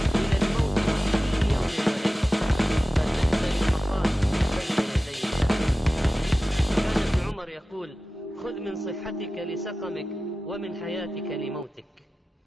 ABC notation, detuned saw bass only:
X:1
M:4/4
L:1/8
Q:"Swing 16ths" 1/4=165
K:Fm
V:1 name="Detuned saw bass" clef=bass
E,,,3 G,,,4 A,,, | F,,, z4 F,,, G,,, E,,,- | E,,,3 G,,,4 A,,, | F,,, z4 F,,, G,,, E,,,- |
E,,,3 G,,,2 E,,,3 | z8 | z8 | z8 |]